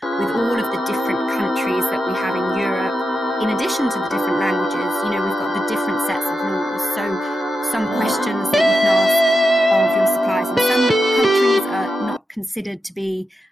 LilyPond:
<<
  \new Staff \with { instrumentName = "Lead electric guitar" } { \time 12/8 \key g \mixolydian \tempo 4. = 59 r1. | r1. | r8 e''2. b'8 a'8 g'8 r4 | }
  \new Staff \with { instrumentName = "Tonewheel organ" } { \time 12/8 \key g \mixolydian << { <cis' f' aes' b'>8 <c' e' g' bes'>1~ <c' e' g' bes'>4. | <d' f' g' b'>2. <d' fis' a' c''>2. | <b d' f' g'>1. | } \\ { r1. | r1. | <g a b c' d' e' f' g' a' b' c''>8 r1 r4. | } >> }
>>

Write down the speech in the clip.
with all of the different countries that we have in Europe. In addition to the different languages, you know, we've got the different sets of laws. So some questions that you can ask of your suppliers in some countries are not considered to be